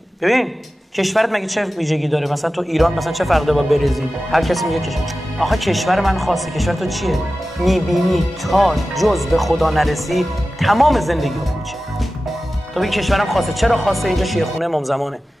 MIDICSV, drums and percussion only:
0, 0, Header, 1, 2, 480
1, 0, Start_track
1, 0, Key_signature, 5, "minor"
1, 0, Tempo, 541516
1, 558, Time_signature, 4, 2, 24, 8
1, 12924, End_track
2, 0, Start_track
2, 0, Title_t, "Drums"
2, 563, Note_on_c, 9, 42, 55
2, 652, Note_off_c, 9, 42, 0
2, 1038, Note_on_c, 9, 42, 51
2, 1126, Note_off_c, 9, 42, 0
2, 1520, Note_on_c, 9, 42, 55
2, 1609, Note_off_c, 9, 42, 0
2, 1999, Note_on_c, 9, 42, 54
2, 2088, Note_off_c, 9, 42, 0
2, 2469, Note_on_c, 9, 62, 31
2, 2469, Note_on_c, 9, 64, 65
2, 2477, Note_on_c, 9, 36, 107
2, 2482, Note_on_c, 9, 42, 65
2, 2557, Note_off_c, 9, 62, 0
2, 2557, Note_off_c, 9, 64, 0
2, 2566, Note_off_c, 9, 36, 0
2, 2570, Note_off_c, 9, 42, 0
2, 2954, Note_on_c, 9, 36, 102
2, 2958, Note_on_c, 9, 42, 67
2, 2959, Note_on_c, 9, 62, 32
2, 2964, Note_on_c, 9, 38, 93
2, 3043, Note_off_c, 9, 36, 0
2, 3046, Note_off_c, 9, 42, 0
2, 3048, Note_off_c, 9, 62, 0
2, 3052, Note_off_c, 9, 38, 0
2, 3087, Note_on_c, 9, 62, 32
2, 3087, Note_on_c, 9, 63, 74
2, 3176, Note_off_c, 9, 62, 0
2, 3176, Note_off_c, 9, 63, 0
2, 3194, Note_on_c, 9, 64, 56
2, 3282, Note_off_c, 9, 64, 0
2, 3429, Note_on_c, 9, 42, 63
2, 3439, Note_on_c, 9, 36, 110
2, 3518, Note_off_c, 9, 42, 0
2, 3528, Note_off_c, 9, 36, 0
2, 3562, Note_on_c, 9, 62, 28
2, 3651, Note_off_c, 9, 62, 0
2, 3802, Note_on_c, 9, 63, 73
2, 3891, Note_off_c, 9, 63, 0
2, 3900, Note_on_c, 9, 62, 37
2, 3900, Note_on_c, 9, 63, 72
2, 3922, Note_on_c, 9, 36, 89
2, 3923, Note_on_c, 9, 38, 112
2, 3924, Note_on_c, 9, 42, 54
2, 3988, Note_off_c, 9, 62, 0
2, 3988, Note_off_c, 9, 63, 0
2, 4010, Note_off_c, 9, 36, 0
2, 4012, Note_off_c, 9, 38, 0
2, 4013, Note_off_c, 9, 42, 0
2, 4054, Note_on_c, 9, 62, 32
2, 4142, Note_off_c, 9, 62, 0
2, 4156, Note_on_c, 9, 63, 74
2, 4156, Note_on_c, 9, 64, 71
2, 4245, Note_off_c, 9, 63, 0
2, 4245, Note_off_c, 9, 64, 0
2, 4397, Note_on_c, 9, 62, 31
2, 4397, Note_on_c, 9, 64, 68
2, 4401, Note_on_c, 9, 42, 76
2, 4402, Note_on_c, 9, 36, 100
2, 4485, Note_off_c, 9, 62, 0
2, 4485, Note_off_c, 9, 64, 0
2, 4489, Note_off_c, 9, 42, 0
2, 4490, Note_off_c, 9, 36, 0
2, 4881, Note_on_c, 9, 36, 99
2, 4887, Note_on_c, 9, 42, 62
2, 4893, Note_on_c, 9, 38, 92
2, 4969, Note_off_c, 9, 36, 0
2, 4975, Note_off_c, 9, 42, 0
2, 4981, Note_off_c, 9, 38, 0
2, 5010, Note_on_c, 9, 63, 72
2, 5099, Note_off_c, 9, 63, 0
2, 5113, Note_on_c, 9, 64, 53
2, 5202, Note_off_c, 9, 64, 0
2, 5356, Note_on_c, 9, 62, 31
2, 5360, Note_on_c, 9, 42, 61
2, 5368, Note_on_c, 9, 36, 104
2, 5444, Note_off_c, 9, 62, 0
2, 5449, Note_off_c, 9, 42, 0
2, 5457, Note_off_c, 9, 36, 0
2, 5487, Note_on_c, 9, 62, 33
2, 5576, Note_off_c, 9, 62, 0
2, 5735, Note_on_c, 9, 63, 65
2, 5824, Note_off_c, 9, 63, 0
2, 5824, Note_on_c, 9, 62, 34
2, 5824, Note_on_c, 9, 63, 83
2, 5848, Note_on_c, 9, 36, 107
2, 5851, Note_on_c, 9, 38, 106
2, 5852, Note_on_c, 9, 42, 52
2, 5912, Note_off_c, 9, 62, 0
2, 5912, Note_off_c, 9, 63, 0
2, 5936, Note_off_c, 9, 36, 0
2, 5939, Note_off_c, 9, 38, 0
2, 5940, Note_off_c, 9, 42, 0
2, 6079, Note_on_c, 9, 63, 66
2, 6079, Note_on_c, 9, 64, 66
2, 6091, Note_on_c, 9, 38, 33
2, 6167, Note_off_c, 9, 63, 0
2, 6167, Note_off_c, 9, 64, 0
2, 6180, Note_off_c, 9, 38, 0
2, 6315, Note_on_c, 9, 64, 70
2, 6326, Note_on_c, 9, 36, 97
2, 6327, Note_on_c, 9, 42, 72
2, 6404, Note_off_c, 9, 64, 0
2, 6415, Note_off_c, 9, 36, 0
2, 6415, Note_off_c, 9, 42, 0
2, 6578, Note_on_c, 9, 46, 62
2, 6667, Note_off_c, 9, 46, 0
2, 6801, Note_on_c, 9, 62, 34
2, 6803, Note_on_c, 9, 36, 113
2, 6806, Note_on_c, 9, 42, 72
2, 6812, Note_on_c, 9, 38, 92
2, 6889, Note_off_c, 9, 62, 0
2, 6891, Note_off_c, 9, 36, 0
2, 6894, Note_off_c, 9, 42, 0
2, 6900, Note_off_c, 9, 38, 0
2, 6933, Note_on_c, 9, 62, 34
2, 6933, Note_on_c, 9, 63, 73
2, 7021, Note_off_c, 9, 62, 0
2, 7021, Note_off_c, 9, 63, 0
2, 7036, Note_on_c, 9, 64, 55
2, 7060, Note_on_c, 9, 46, 63
2, 7125, Note_off_c, 9, 64, 0
2, 7149, Note_off_c, 9, 46, 0
2, 7272, Note_on_c, 9, 62, 32
2, 7277, Note_on_c, 9, 42, 68
2, 7288, Note_on_c, 9, 36, 106
2, 7361, Note_off_c, 9, 62, 0
2, 7366, Note_off_c, 9, 42, 0
2, 7376, Note_off_c, 9, 36, 0
2, 7529, Note_on_c, 9, 46, 62
2, 7618, Note_off_c, 9, 46, 0
2, 7646, Note_on_c, 9, 63, 75
2, 7735, Note_off_c, 9, 63, 0
2, 7746, Note_on_c, 9, 63, 76
2, 7767, Note_on_c, 9, 36, 106
2, 7770, Note_on_c, 9, 38, 103
2, 7772, Note_on_c, 9, 42, 51
2, 7835, Note_off_c, 9, 63, 0
2, 7856, Note_off_c, 9, 36, 0
2, 7859, Note_off_c, 9, 38, 0
2, 7860, Note_off_c, 9, 42, 0
2, 7887, Note_on_c, 9, 62, 30
2, 7976, Note_off_c, 9, 62, 0
2, 7989, Note_on_c, 9, 63, 68
2, 7989, Note_on_c, 9, 64, 72
2, 8006, Note_on_c, 9, 46, 56
2, 8010, Note_on_c, 9, 38, 32
2, 8077, Note_off_c, 9, 63, 0
2, 8077, Note_off_c, 9, 64, 0
2, 8095, Note_off_c, 9, 46, 0
2, 8098, Note_off_c, 9, 38, 0
2, 8228, Note_on_c, 9, 62, 31
2, 8228, Note_on_c, 9, 64, 65
2, 8244, Note_on_c, 9, 36, 101
2, 8244, Note_on_c, 9, 42, 79
2, 8317, Note_off_c, 9, 62, 0
2, 8317, Note_off_c, 9, 64, 0
2, 8333, Note_off_c, 9, 36, 0
2, 8333, Note_off_c, 9, 42, 0
2, 8497, Note_on_c, 9, 46, 66
2, 8586, Note_off_c, 9, 46, 0
2, 8610, Note_on_c, 9, 63, 59
2, 8699, Note_off_c, 9, 63, 0
2, 8719, Note_on_c, 9, 62, 28
2, 8721, Note_on_c, 9, 36, 104
2, 8731, Note_on_c, 9, 42, 66
2, 8737, Note_on_c, 9, 38, 102
2, 8807, Note_off_c, 9, 62, 0
2, 8810, Note_off_c, 9, 36, 0
2, 8820, Note_off_c, 9, 42, 0
2, 8826, Note_off_c, 9, 38, 0
2, 8860, Note_on_c, 9, 62, 34
2, 8860, Note_on_c, 9, 63, 66
2, 8949, Note_off_c, 9, 62, 0
2, 8949, Note_off_c, 9, 63, 0
2, 8962, Note_on_c, 9, 64, 55
2, 8978, Note_on_c, 9, 46, 55
2, 9050, Note_off_c, 9, 64, 0
2, 9067, Note_off_c, 9, 46, 0
2, 9196, Note_on_c, 9, 42, 69
2, 9204, Note_on_c, 9, 36, 110
2, 9284, Note_off_c, 9, 42, 0
2, 9293, Note_off_c, 9, 36, 0
2, 9331, Note_on_c, 9, 62, 33
2, 9420, Note_off_c, 9, 62, 0
2, 9440, Note_on_c, 9, 46, 61
2, 9528, Note_off_c, 9, 46, 0
2, 9572, Note_on_c, 9, 63, 77
2, 9660, Note_off_c, 9, 63, 0
2, 9673, Note_on_c, 9, 63, 75
2, 9682, Note_on_c, 9, 36, 99
2, 9683, Note_on_c, 9, 38, 107
2, 9684, Note_on_c, 9, 42, 53
2, 9761, Note_off_c, 9, 63, 0
2, 9771, Note_off_c, 9, 36, 0
2, 9772, Note_off_c, 9, 38, 0
2, 9773, Note_off_c, 9, 42, 0
2, 9911, Note_on_c, 9, 63, 78
2, 9911, Note_on_c, 9, 64, 67
2, 9923, Note_on_c, 9, 46, 63
2, 9926, Note_on_c, 9, 38, 31
2, 10000, Note_off_c, 9, 63, 0
2, 10000, Note_off_c, 9, 64, 0
2, 10012, Note_off_c, 9, 46, 0
2, 10015, Note_off_c, 9, 38, 0
2, 10154, Note_on_c, 9, 62, 28
2, 10154, Note_on_c, 9, 64, 65
2, 10158, Note_on_c, 9, 36, 109
2, 10160, Note_on_c, 9, 42, 68
2, 10243, Note_off_c, 9, 62, 0
2, 10243, Note_off_c, 9, 64, 0
2, 10247, Note_off_c, 9, 36, 0
2, 10248, Note_off_c, 9, 42, 0
2, 10294, Note_on_c, 9, 62, 36
2, 10382, Note_off_c, 9, 62, 0
2, 10405, Note_on_c, 9, 46, 64
2, 10494, Note_off_c, 9, 46, 0
2, 10633, Note_on_c, 9, 36, 105
2, 10639, Note_on_c, 9, 42, 65
2, 10641, Note_on_c, 9, 62, 29
2, 10645, Note_on_c, 9, 38, 87
2, 10722, Note_off_c, 9, 36, 0
2, 10728, Note_off_c, 9, 42, 0
2, 10730, Note_off_c, 9, 62, 0
2, 10734, Note_off_c, 9, 38, 0
2, 10770, Note_on_c, 9, 62, 35
2, 10770, Note_on_c, 9, 63, 68
2, 10859, Note_off_c, 9, 62, 0
2, 10859, Note_off_c, 9, 63, 0
2, 10870, Note_on_c, 9, 64, 57
2, 10879, Note_on_c, 9, 46, 68
2, 10959, Note_off_c, 9, 64, 0
2, 10968, Note_off_c, 9, 46, 0
2, 11105, Note_on_c, 9, 42, 68
2, 11108, Note_on_c, 9, 62, 32
2, 11116, Note_on_c, 9, 36, 99
2, 11194, Note_off_c, 9, 42, 0
2, 11196, Note_off_c, 9, 62, 0
2, 11205, Note_off_c, 9, 36, 0
2, 11239, Note_on_c, 9, 62, 32
2, 11328, Note_off_c, 9, 62, 0
2, 11359, Note_on_c, 9, 46, 58
2, 11448, Note_off_c, 9, 46, 0
2, 11480, Note_on_c, 9, 63, 74
2, 11569, Note_off_c, 9, 63, 0
2, 11574, Note_on_c, 9, 63, 73
2, 11598, Note_on_c, 9, 36, 112
2, 11601, Note_on_c, 9, 38, 108
2, 11602, Note_on_c, 9, 42, 52
2, 11663, Note_off_c, 9, 63, 0
2, 11687, Note_off_c, 9, 36, 0
2, 11690, Note_off_c, 9, 38, 0
2, 11691, Note_off_c, 9, 42, 0
2, 11721, Note_on_c, 9, 62, 34
2, 11810, Note_off_c, 9, 62, 0
2, 11827, Note_on_c, 9, 63, 71
2, 11827, Note_on_c, 9, 64, 74
2, 11836, Note_on_c, 9, 46, 58
2, 11916, Note_off_c, 9, 63, 0
2, 11916, Note_off_c, 9, 64, 0
2, 11925, Note_off_c, 9, 46, 0
2, 12065, Note_on_c, 9, 64, 73
2, 12073, Note_on_c, 9, 36, 107
2, 12074, Note_on_c, 9, 42, 77
2, 12154, Note_off_c, 9, 64, 0
2, 12162, Note_off_c, 9, 36, 0
2, 12162, Note_off_c, 9, 42, 0
2, 12214, Note_on_c, 9, 62, 36
2, 12303, Note_off_c, 9, 62, 0
2, 12323, Note_on_c, 9, 46, 71
2, 12411, Note_off_c, 9, 46, 0
2, 12550, Note_on_c, 9, 36, 115
2, 12554, Note_on_c, 9, 42, 74
2, 12560, Note_on_c, 9, 38, 93
2, 12639, Note_off_c, 9, 36, 0
2, 12643, Note_off_c, 9, 42, 0
2, 12649, Note_off_c, 9, 38, 0
2, 12689, Note_on_c, 9, 63, 78
2, 12778, Note_off_c, 9, 63, 0
2, 12791, Note_on_c, 9, 64, 61
2, 12804, Note_on_c, 9, 46, 64
2, 12879, Note_off_c, 9, 64, 0
2, 12892, Note_off_c, 9, 46, 0
2, 12924, End_track
0, 0, End_of_file